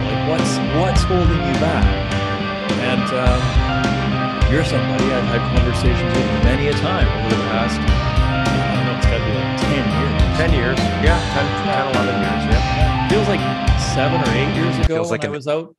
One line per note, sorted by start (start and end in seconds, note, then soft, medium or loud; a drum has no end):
0.00 0.39 C5 loud
0.08 0.36 C3 loud
0.08 0.32 C3 loud
0.08 0.37 D#3 medium
0.08 0.37 G3 medium
0.08 0.38 A#3 medium
0.08 0.37 C4 loud
0.08 0.38 G4 loud
0.37 0.66 C3 medium
0.37 0.60 C3 loud
0.37 0.66 D#3 loud
0.37 0.66 G3 loud
0.37 0.67 A#3 loud
0.37 0.66 C4 loud
0.37 0.67 G4 loud
0.37 0.96 D5 loud
0.37 snare loud
0.37 ride bell medium
0.67 0.96 C2 medium
0.67 0.94 C3 medium
0.67 0.94 D#3 medium
0.67 0.94 G3 loud
0.67 0.94 A#3 loud
0.67 0.94 C4 medium
0.67 0.94 G4 loud
0.95 1.22 F2 loud
0.95 1.18 F2 loud
0.95 1.23 C3 loud
0.95 1.23 D#3 loud
0.95 1.23 A3 loud
0.95 1.23 D#4 loud
0.95 1.24 F4 loud
0.95 1.39 D#5 loud
0.95 kick loud
0.95 ride bell medium
1.23 1.51 F2 medium
1.23 1.51 C3 medium
1.23 1.51 D#3 medium
1.23 1.47 F3 medium
1.23 1.52 A3 medium
1.23 1.52 D#4 medium
1.23 1.52 F4 medium
1.23 kick medium
1.40 1.83 F5 medium
1.52 1.80 F2 loud
1.52 1.76 F2 medium
1.52 1.80 C3 loud
1.52 1.80 D#3 loud
1.52 1.80 A3 loud
1.52 1.80 D#4 loud
1.52 1.80 F4 loud
1.52 snare loud
1.52 ride bell medium
1.70 snare soft
1.81 1.93 G2 medium
1.81 2.09 G3 loud
1.81 2.09 A3 loud
1.81 2.10 D4 loud
1.81 2.10 G4 loud
1.81 2.11 D5 medium
1.81 kick loud
2.10 2.34 G2 loud
2.10 2.39 G3 loud
2.10 2.39 A3 loud
2.10 2.39 D4 loud
2.10 2.40 G4 loud
2.10 2.38 D5 medium
2.10 ride bell medium
2.40 2.67 G3 loud
2.40 2.62 G3 loud
2.40 2.67 A3 loud
2.40 2.67 D4 loud
2.40 2.68 G4 loud
2.40 2.63 D5 medium
2.62 2.68 C5 medium
2.68 2.91 G2 loud
2.68 2.96 G3 medium
2.68 2.96 A3 medium
2.68 2.96 D4 medium
2.68 2.97 G4 medium
2.68 2.98 D5 loud
2.68 snare loud
2.68 ride bell medium
2.97 3.24 G3 loud
2.97 3.28 G3 medium
2.97 3.24 A3 medium
2.97 3.25 D4 loud
2.97 3.25 G4 loud
2.97 3.68 D#5 loud
3.26 3.49 C2 loud
3.26 3.53 C3 loud
3.26 3.54 D#3 loud
3.26 3.54 G3 loud
3.26 3.55 A#3 loud
3.26 3.54 C4 loud
3.26 3.55 D#4 loud
3.26 3.55 G4 loud
3.26 kick loud
3.26 crash loud
3.55 3.83 C3 medium
3.55 3.78 C3 medium
3.55 3.83 D#3 medium
3.55 3.83 G3 medium
3.55 3.83 A#3 medium
3.55 3.84 C4 medium
3.55 3.84 D#4 medium
3.55 3.84 G4 loud
3.55 kick medium
3.69 4.09 F5 loud
3.84 4.07 C2 loud
3.84 4.10 C3 loud
3.84 4.11 D#3 loud
3.84 4.11 G3 loud
3.84 4.12 A#3 loud
3.84 4.11 C4 loud
3.84 4.12 D#4 loud
3.84 4.12 G4 loud
3.84 snare loud
3.84 ride bell medium
4.11 4.39 C3 medium
4.11 4.24 C3 medium
4.11 4.40 D#3 medium
4.11 4.40 G3 loud
4.11 4.41 A#3 loud
4.11 4.40 C4 medium
4.11 4.41 D#4 loud
4.11 4.41 G4 loud
4.11 4.39 D#5 loud
4.40 4.64 C2 loud
4.40 4.68 C3 loud
4.40 4.68 D#3 loud
4.40 4.68 G3 loud
4.40 4.69 A#3 loud
4.40 4.69 C4 loud
4.40 4.70 D#4 loud
4.40 4.69 G4 loud
4.40 5.01 C5 medium
4.40 kick loud
4.40 ride bell medium
4.69 4.96 C3 medium
4.69 4.93 C3 loud
4.69 4.97 D#3 loud
4.69 4.97 G3 medium
4.69 4.98 A#3 medium
4.69 4.97 C4 loud
4.69 4.99 D#4 loud
4.69 4.97 G4 loud
4.97 5.21 C2 medium
4.97 5.26 C3 medium
4.97 5.26 D#3 loud
4.97 5.26 G3 medium
4.97 5.28 A#3 loud
4.97 5.27 C4 loud
4.97 5.28 D#4 loud
4.97 5.27 G4 loud
4.97 5.26 D#5 loud
4.97 snare loud
4.97 ride bell medium
5.27 5.57 C2 medium
5.27 5.54 C3 medium
5.27 5.54 D#3 medium
5.27 5.55 G3 medium
5.27 5.56 A#3 loud
5.27 5.55 C4 loud
5.27 5.56 D#4 loud
5.27 5.55 G4 loud
5.27 5.55 D#5 loud
5.55 5.83 F2 loud
5.55 5.80 F2 loud
5.55 5.83 C3 loud
5.55 5.83 D#3 loud
5.55 5.85 F3 loud
5.55 5.84 A3 loud
5.55 5.85 C4 loud
5.55 5.84 D#4 loud
5.55 5.85 F4 loud
5.55 5.86 A4 loud
5.55 6.01 D5 loud
5.55 kick loud
5.55 ride bell medium
5.84 6.12 F2 medium
5.84 6.13 C3 medium
5.84 6.13 D#3 medium
5.84 6.08 F3 medium
5.84 6.13 F3 medium
5.84 6.13 A3 loud
5.84 6.14 C4 loud
5.84 6.14 D#4 loud
5.84 6.14 F4 medium
5.84 6.15 A4 medium
5.84 kick medium
5.99 6.41 C5 medium
6.13 6.37 D2 medium
6.13 6.41 F2 loud
6.13 6.42 C3 loud
6.13 6.42 D#3 medium
6.13 6.42 F3 loud
6.13 6.42 A3 loud
6.13 6.42 C4 loud
6.13 6.42 D#4 loud
6.13 6.42 F4 loud
6.13 6.43 A4 loud
6.13 snare loud
6.13 ride bell medium
6.30 snare soft
6.42 6.55 G2 medium
6.42 6.70 G3 medium
6.42 6.71 A3 loud
6.42 6.71 D4 loud
6.42 6.72 G4 loud
6.42 7.32 A4 loud
6.42 6.72 A4 loud
6.42 kick loud
6.71 6.95 G2 loud
6.71 6.99 G3 loud
6.71 6.99 A3 loud
6.71 7.00 D4 loud
6.71 7.00 G4 loud
6.71 7.01 A4 loud
6.71 ride bell medium
7.00 7.27 G3 medium
7.00 7.24 G3 medium
7.00 7.28 A3 loud
7.00 7.28 D4 loud
7.00 7.29 G4 loud
7.00 7.30 A4 loud
7.00 kick medium
7.29 7.53 G2 loud
7.29 7.56 G3 medium
7.29 7.57 A3 medium
7.29 7.57 D4 medium
7.29 7.57 G4 medium
7.29 7.58 A4 loud
7.29 7.88 D5 loud
7.29 snare loud
7.29 ride bell medium
7.57 7.90 D2 medium
7.57 7.85 G3 medium
7.57 7.86 A3 medium
7.57 7.86 D4 loud
7.57 7.86 G4 loud
7.57 7.87 A4 loud
7.86 8.11 C2 loud
7.86 8.15 C3 loud
7.86 8.15 D#3 loud
7.86 8.15 G3 loud
7.86 8.16 A#3 loud
7.86 8.16 C4 loud
7.86 8.16 D#4 loud
7.86 8.16 G4 loud
7.86 8.17 A#4 loud
7.86 7.99 D5 loud
7.86 kick loud
7.86 crash loud
7.86 tambourine medium
7.99 8.31 D#5 loud
8.16 8.44 C3 medium
8.16 8.40 C3 loud
8.16 8.44 D#3 loud
8.16 8.44 G3 loud
8.16 8.45 A#3 medium
8.16 8.44 C4 medium
8.16 8.46 D#4 loud
8.16 8.45 G4 medium
8.16 8.46 A#4 loud
8.16 kick medium
8.16 tambourine medium
8.31 8.72 F5 medium
8.45 8.68 C2 loud
8.45 8.73 C3 loud
8.45 8.73 D#3 loud
8.45 8.73 G3 loud
8.45 8.73 A#3 loud
8.45 8.74 C4 loud
8.45 8.74 D#4 loud
8.45 8.74 G4 loud
8.45 8.75 A#4 loud
8.45 snare loud
8.45 ride bell medium
8.45 tambourine loud
8.74 9.02 C3 medium
8.74 8.86 C3 medium
8.74 9.02 D#3 medium
8.74 9.03 G3 medium
8.74 9.03 A#3 loud
8.74 9.03 C4 medium
8.74 9.04 D#4 loud
8.74 9.03 G4 loud
8.74 9.04 A#4 loud
8.74 9.02 D#5 medium
8.74 tambourine medium
9.03 9.27 C2 loud
9.03 9.31 C3 loud
9.03 9.32 D#3 loud
9.03 9.32 G3 loud
9.03 9.32 A#3 loud
9.03 9.32 C4 loud
9.03 9.33 D#4 loud
9.03 9.33 G4 loud
9.03 9.33 A#4 loud
9.03 9.63 C5 loud
9.03 kick loud
9.03 ride bell medium
9.33 9.60 C3 medium
9.33 9.56 C3 medium
9.33 9.60 D#3 medium
9.33 9.60 G3 loud
9.33 9.61 A#3 loud
9.33 9.61 C4 loud
9.33 9.62 D#4 loud
9.33 9.61 G4 loud
9.33 9.62 A#4 loud
9.33 tambourine soft
9.61 9.85 C2 loud
9.61 9.90 C3 medium
9.61 9.90 D#3 loud
9.61 9.90 G3 medium
9.61 9.91 A#3 loud
9.61 9.91 C4 medium
9.61 9.91 D#4 loud
9.61 9.91 G4 loud
9.61 9.92 A#4 loud
9.61 9.88 D5 loud
9.61 snare loud
9.61 ride bell medium
9.61 tambourine medium
9.90 10.20 D#2 medium
9.90 10.18 C3 medium
9.90 10.18 D#3 loud
9.90 10.18 G3 loud
9.90 10.18 A#3 loud
9.90 10.18 C4 medium
9.90 10.19 D#4 loud
9.90 10.19 G4 loud
9.90 10.19 A#4 loud
9.90 10.59 D#5 loud
9.90 tambourine medium
10.19 10.46 F2 loud
10.19 10.42 F2 loud
10.19 10.46 C3 loud
10.19 10.46 D#3 loud
10.19 10.48 F3 loud
10.19 10.47 A3 loud
10.19 10.48 C4 loud
10.19 10.47 D#4 loud
10.19 10.48 F4 loud
10.19 10.50 A4 loud
10.19 kick loud
10.19 ride bell medium
10.19 tambourine medium
10.47 10.75 F2 medium
10.47 10.76 C3 medium
10.47 10.76 D#3 medium
10.47 10.71 F3 medium
10.47 10.77 F3 medium
10.47 10.76 A3 medium
10.47 10.77 C4 medium
10.47 10.77 D#4 medium
10.47 10.76 F4 loud
10.47 10.78 A4 loud
10.47 kick medium
10.47 tambourine medium
10.63 11.03 F5 loud
10.76 11.04 F2 loud
10.76 11.01 F2 loud
10.76 11.04 C3 loud
10.76 11.05 D#3 loud
10.76 11.05 F3 loud
10.76 11.05 A3 loud
10.76 11.05 C4 loud
10.76 11.05 D#4 loud
10.76 11.05 F4 loud
10.76 11.06 A4 loud
10.76 snare loud
10.76 ride bell medium
10.76 tambourine loud
11.06 11.18 G2 loud
11.06 11.35 G3 medium
11.06 11.35 A3 loud
11.06 11.35 D4 loud
11.06 11.36 G4 loud
11.06 11.36 A5 loud
11.06 kick loud
11.06 tambourine medium
11.06 crash loud
11.36 11.58 G2 loud
11.36 11.64 G3 loud
11.36 11.64 A3 loud
11.36 11.64 D4 loud
11.36 11.65 G4 loud
11.36 11.93 G5 loud
11.65 11.87 G3 loud
11.65 11.92 G3 medium
11.65 11.92 A3 loud
11.65 11.92 D4 loud
11.65 11.93 G4 loud
11.93 12.16 G2 loud
11.93 12.21 G3 loud
11.93 12.21 A3 loud
11.93 12.21 D4 loud
11.93 12.22 G4 loud
11.93 12.48 F5 loud
11.93 snare loud
11.93 ride bell medium
11.93 tambourine medium
12.22 12.54 D2 loud
12.22 12.49 G3 loud
12.22 12.49 A3 medium
12.22 12.50 D4 loud
12.22 12.50 G4 loud
12.22 tambourine medium
12.51 12.75 C2 loud
12.51 12.80 C3 loud
12.51 12.80 D#3 loud
12.51 12.80 G3 loud
12.51 12.80 A#3 loud
12.51 12.81 C4 loud
12.51 12.81 G4 loud
12.51 12.95 G5 loud
12.51 kick loud
12.51 crash loud
12.51 tambourine medium
12.80 13.09 C3 medium
12.80 13.04 C3 medium
12.80 13.09 D#3 medium
12.80 13.09 G3 loud
12.80 13.09 A#3 medium
12.80 13.10 C4 medium
12.80 13.10 G4 medium
12.80 kick medium
12.80 tambourine medium
12.95 13.10 A5 loud
13.09 13.32 C2 loud
13.09 13.37 C3 loud
13.09 13.38 D#3 loud
13.09 13.38 G3 loud
13.09 13.39 A#3 loud
13.09 13.39 C4 loud
13.09 13.39 G4 loud
13.09 13.37 F5 loud
13.09 snare loud
13.09 ride bell medium
13.09 tambourine loud
13.25 snare soft
13.38 13.50 C3 loud
13.38 13.66 C3 medium
13.38 13.67 D#3 medium
13.38 13.67 G3 loud
13.38 13.67 A#3 loud
13.38 13.68 C4 loud
13.38 13.68 G4 loud
13.38 13.66 F5 medium
13.38 tambourine medium
13.67 13.90 C2 loud
13.67 13.96 C3 medium
13.67 13.97 D#3 medium
13.67 13.97 G3 loud
13.67 13.96 A#3 loud
13.67 13.98 C4 loud
13.67 13.98 G4 loud
13.67 14.08 G5 loud
13.67 kick loud
13.67 ride bell loud
13.96 14.19 C3 medium
13.96 14.24 C3 medium
13.96 14.25 D#3 medium
13.96 14.25 G3 loud
13.96 14.25 A#3 loud
13.96 14.26 C4 loud
13.96 14.26 G4 loud
13.96 tambourine soft
14.12 14.26 A5 loud
14.25 14.48 C2 medium
14.25 14.54 C3 medium
14.25 14.54 D#3 loud
14.25 14.54 G3 loud
14.25 14.53 A#3 loud
14.25 14.56 C4 loud
14.25 14.54 G4 medium
14.25 14.53 D5 loud
14.25 snare loud
14.25 ride bell medium
14.25 tambourine loud
14.54 14.84 C3 medium
14.54 14.82 C3 medium
14.54 14.82 D#3 medium
14.54 14.82 G3 loud
14.54 14.82 A#3 medium
14.54 14.84 C4 loud
14.54 14.82 G4 medium
14.54 14.87 D#5 loud
14.54 tambourine medium
14.83 14.87 F2 loud
14.83 14.87 C3 loud
14.83 14.87 D#3 loud
14.83 kick loud
14.83 ride bell medium
14.83 tambourine medium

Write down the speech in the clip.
Like what's what's holding you back? And um you're somebody I've had conversations with many a time over the past man, I don't know, it's got to be like 10 years. 10 years. Yeah, 10 yeah. 10 11 years, yeah. Yeah. Feels like seven or eight years ago Feels when like I was out.